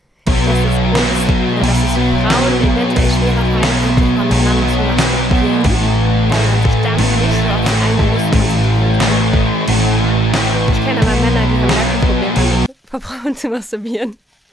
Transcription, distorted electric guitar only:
0.27 B2 F#3 B3
0.93 B2 F#3 B3
1.61 B2 F#3 B3
1.96 F#3 B3
2.28 B2 F#3 B3
2.61 F#3 B3
2.94 B2 F#3 B3
3.62 B2 F#3 B3
4.30 B2 F#3 B3
4.63 F#3 B3
4.96 B2 F#3 B3
5.31 F#3 B3
5.64 A2 E3 A3
6.31 A2 E3 A3
6.99 A2 E3 A3
7.32 E3 A3
7.64 A2 E3 A3
7.97 E3 A3
8.32 A2 E3 A3
8.99 A2 E3 A3
9.66 A2 E3 A3
10.00 E3 A3
10.35 A2 E3 A3
10.68 E3 A3
11.02 B2 F#3 B3
11.68 B2 F#3 B3
12.35 B2 F#3 B3

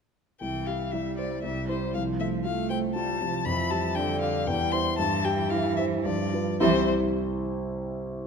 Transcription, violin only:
0.41 G5
0.67 F5
0.92 E5
1.17 D5
1.43 E5
1.69 C5
1.94 F5
2.20 E5
2.45 F5
2.70 G5
2.95 A5
3.45 B5
3.71 A5
3.95 G5
4.21 F5
4.47 G5
4.72 C6
4.98 A5
5.25 G5
5.51 F5
5.77 E5
6.04 D5
6.60 C5

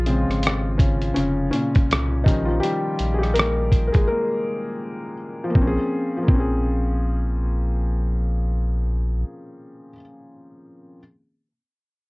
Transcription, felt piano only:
Already playing: F3 F4 G#4
0.06 C#3 G#3 C4
0.78 C#3 C#4
1.14 C#3 C#4
1.51 A#2 C#4
2.24 D#3 F3 G3 C#4 D#4
2.45 F3 F4
2.60 G3 G4
3.14 G#4
3.19 G3 G4
3.34 A#3 A#4
3.87 A#4
3.92 G#3 G#4
4.07 A#3 A#4
5.44 F3
5.50 A#3
5.56 C4
5.61 C#4
5.67 G#4
6.17 F3
6.23 A#3
6.28 C4
6.34 C#4
6.40 G#4

